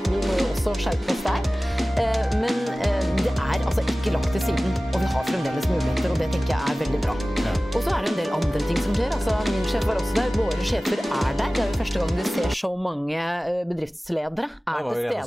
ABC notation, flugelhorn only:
X:1
M:4/4
L:1/8
Q:"Swing 16ths" 1/4=172
K:Cm
V:1 name="Flugelhorn"
z8 | e f3 g3 g | e3 z4 z | e f3 g3 g |
e3 z4 z | =B c3 d3 d- | d =B2 B4- B- | =B8- |
=B6 z2 |]